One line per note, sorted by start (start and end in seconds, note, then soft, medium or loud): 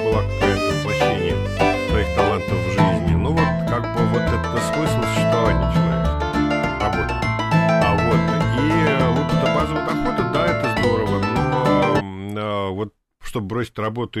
0.00 0.11 A2 medium
0.00 0.13 A4 medium
0.11 0.55 G1 medium
0.11 0.69 G2 medium
0.11 0.27 B4 medium
0.28 0.42 C5 medium
0.40 0.57 G3 medium
0.40 0.51 B3 medium
0.40 0.49 B3 medium
0.40 0.58 B3 medium
0.40 0.49 D4 medium
0.40 0.58 D4 medium
0.40 0.51 G4 loud
0.40 0.49 G4 medium
0.40 0.56 G4 loud
0.40 0.58 D5 medium
0.40 0.52 D5 loud
0.40 0.52 G5 loud
0.56 0.71 D4 soft
0.56 0.70 G4 medium
0.56 0.71 D#5 loud
0.69 1.14 D2 medium
0.69 1.28 D3 medium
0.69 0.86 D5 loud
0.87 1.02 C5 medium
1.00 1.29 G3 medium
1.00 1.10 B3 loud
1.00 1.08 B3 medium
1.00 1.29 B3 medium
1.00 1.08 D4 medium
1.00 1.30 D4 medium
1.00 1.11 G4 medium
1.00 1.08 G4 medium
1.00 1.30 G4 medium
1.00 1.16 B4 loud
1.00 1.11 D5 loud
1.00 1.11 G5 medium
1.17 1.31 A4 medium
1.29 1.73 G1 medium
1.29 1.87 G2 medium
1.29 1.47 B4 medium
1.45 1.58 D5 medium
1.57 1.88 G3 medium
1.57 1.70 B3 loud
1.57 1.88 B3 medium
1.57 1.88 D4 loud
1.57 1.70 G4 loud
1.57 1.70 D5 loud
1.57 1.75 E5 loud
1.57 1.70 G5 loud
1.61 1.68 B3 medium
1.61 1.68 D4 medium
1.61 1.89 G4 loud
1.61 1.68 G4 medium
1.73 1.89 C5 loud
1.87 2.32 D2 loud
1.87 2.17 F2 medium
1.87 2.05 B4 medium
2.04 2.19 C5 loud
2.17 2.47 G2 medium
2.17 2.29 B3 loud
2.17 2.26 B3 medium
2.17 2.26 D4 medium
2.17 2.29 G4 loud
2.17 2.26 G4 medium
2.17 2.29 B4 medium
2.17 2.29 D5 loud
2.17 2.29 G5 loud
2.27 2.37 A4 medium
2.38 3.09 C5 medium
2.48 2.91 A1 medium
2.48 3.05 A2 medium
2.78 2.94 E3 medium
2.78 2.85 A3 medium
2.78 2.94 A3 loud
2.78 2.88 C4 loud
2.78 2.94 C4 medium
2.78 2.88 E4 loud
2.78 2.81 E4 medium
2.78 2.93 E4 loud
2.78 2.88 C5 medium
2.78 2.88 A5 loud
2.95 3.08 C4 medium
2.95 3.07 E4 medium
3.07 3.50 E1 medium
3.07 3.64 E2 medium
3.37 3.65 E3 medium
3.37 3.66 A3 medium
3.37 3.45 A3 medium
3.37 3.47 C4 loud
3.37 3.66 C4 medium
3.37 3.47 E4 loud
3.37 3.40 E4 medium
3.37 3.66 E4 medium
3.37 3.48 C5 medium
3.37 3.48 A5 medium
3.67 4.10 A1 medium
3.67 4.24 A2 medium
3.67 3.83 E4 medium
3.84 4.13 E4 medium
3.96 4.25 E3 medium
3.96 4.25 A3 medium
3.96 4.26 C4 loud
3.96 4.26 E4 loud
3.96 4.43 A4 medium
4.14 4.26 E4 medium
4.14 4.26 B4 medium
4.26 4.69 E2 medium
4.26 4.83 E2 medium
4.26 4.55 E4 medium
4.26 4.43 C5 medium
4.44 5.32 A4 medium
4.44 4.56 D5 medium
4.56 4.84 E3 medium
4.56 4.85 A3 medium
4.56 4.85 C4 medium
4.56 4.99 E4 medium
4.56 4.85 E4 loud
4.56 4.72 D#5 medium
4.73 4.86 A3 medium
4.73 4.85 F5 loud
4.86 5.29 A1 medium
4.86 5.43 A2 medium
4.86 5.16 A3 medium
4.86 5.02 E5 medium
5.02 5.42 E4 medium
5.02 5.15 F5 loud
5.15 5.31 E3 medium
5.15 5.62 A3 medium
5.15 5.32 A3 medium
5.15 5.32 C4 medium
5.15 5.31 E4 loud
5.15 5.31 E5 medium
5.32 5.45 C4 medium
5.32 5.44 E4 medium
5.32 5.75 A4 medium
5.32 5.44 D5 medium
5.45 5.70 B1 medium
5.45 6.02 E2 medium
5.45 5.88 E4 medium
5.45 5.55 C5 medium
5.62 5.91 A3 medium
5.74 6.00 C2 medium
5.74 6.03 E3 medium
5.74 6.03 A3 medium
5.74 6.03 C4 medium
5.74 6.04 E4 loud
5.74 6.34 A4 medium
5.92 7.10 A3 medium
6.04 6.25 D2 medium
6.04 6.32 D3 medium
6.04 6.47 D4 medium
6.20 6.61 F4 medium
6.20 6.33 A4 medium
6.33 6.59 D2 medium
6.33 6.62 D3 medium
6.33 6.62 A3 medium
6.33 6.62 D4 medium
6.33 6.63 F4 loud
6.33 6.80 A4 medium
6.33 6.49 D5 medium
6.50 6.90 D4 medium
6.50 6.62 F5 medium
6.63 6.89 C2 medium
6.63 6.91 C3 medium
6.63 6.92 F4 medium
6.63 6.79 F5 medium
6.80 7.68 A4 medium
6.80 6.92 F#5 loud
6.93 7.18 B1 medium
6.93 7.21 B2 medium
6.93 7.22 F4 medium
6.93 7.08 G5 medium
7.09 7.22 A3 medium
7.09 7.22 A5 loud
7.22 7.65 A1 medium
7.22 7.79 A2 medium
7.22 7.81 A3 medium
7.22 7.38 C6 medium
7.39 7.51 E4 medium
7.39 7.51 B5 loud
7.51 7.80 E3 medium
7.51 7.80 A3 medium
7.51 7.80 C4 loud
7.51 7.95 E4 medium
7.51 7.81 E4 loud
7.51 7.68 A5 medium
7.69 7.98 A4 medium
7.69 7.81 G5 loud
7.81 8.24 E1 medium
7.81 8.38 E2 medium
7.81 8.40 A3 medium
7.81 7.97 A5 loud
7.98 8.28 A4 medium
7.98 8.11 E5 loud
8.11 8.27 E3 medium
8.11 8.27 A3 medium
8.11 8.28 C4 medium
8.11 8.54 E4 medium
8.11 8.27 E4 medium
8.11 8.27 C5 medium
8.28 8.42 C4 medium
8.28 8.40 E4 medium
8.28 8.40 A4 medium
8.28 9.29 A4 medium
8.40 8.83 A1 medium
8.40 8.98 A2 medium
8.40 8.83 A3 medium
8.40 8.56 C5 loud
8.57 8.69 E4 medium
8.57 8.70 B4 medium
8.70 8.86 E3 medium
8.70 8.87 A3 loud
8.70 8.87 C4 medium
8.70 8.98 E4 medium
8.70 8.86 E4 medium
8.70 8.86 A4 medium
8.87 9.15 A3 medium
8.87 9.01 C4 medium
8.87 9.00 E4 medium
8.87 8.99 G4 medium
8.99 9.43 E1 loud
8.99 9.57 E2 medium
8.99 9.42 E4 medium
8.99 9.16 A4 medium
9.16 9.56 A3 medium
9.16 9.29 B4 medium
9.29 9.58 E3 medium
9.29 9.58 A3 medium
9.29 9.58 C4 loud
9.29 9.59 E4 loud
9.29 9.59 A4 medium
9.29 9.45 D5 medium
9.46 9.59 E4 medium
9.46 9.85 F5 loud
9.58 10.01 D2 medium
9.58 9.87 D3 medium
9.58 9.88 A3 medium
9.76 10.16 F4 medium
9.89 10.17 D3 loud
9.89 10.31 A3 medium
9.89 10.17 A3 medium
9.89 10.18 D4 loud
9.89 10.18 F4 medium
10.05 10.45 A4 medium
10.18 10.43 B1 medium
10.18 10.46 B2 medium
10.18 10.61 F4 medium
10.34 10.62 A3 medium
10.34 10.47 D5 medium
10.47 10.72 A1 medium
10.47 10.76 A2 medium
10.47 10.77 A4 medium
10.47 10.63 F5 medium
10.63 10.75 A3 medium
10.63 10.76 A5 loud
10.76 11.20 G1 medium
10.76 11.34 G2 medium
10.76 10.83 A3 medium
10.76 11.20 B5 loud
10.83 11.05 B3 medium
11.06 11.35 G3 medium
11.06 11.49 B3 medium
11.06 11.35 B3 loud
11.06 11.36 D4 medium
11.06 11.36 G4 loud
11.22 11.63 A4 medium
11.22 11.36 A5 medium
11.35 11.79 D2 medium
11.35 11.93 D3 medium
11.35 11.79 G4 medium
11.35 11.52 G5 medium
11.52 11.81 B3 medium
11.52 11.65 B4 medium
11.65 11.81 G3 medium
11.65 11.81 B3 loud
11.65 11.82 D4 loud
11.65 11.81 G4 loud
11.65 11.95 A4 medium
11.65 11.82 D5 medium
11.82 11.95 B3 medium
11.82 11.96 D4 medium
11.82 11.95 G4 medium
11.82 11.95 G5 loud
11.94 12.01 A1 medium
11.94 12.01 A2 medium
11.94 12.01 A3 medium
11.94 12.01 A5 medium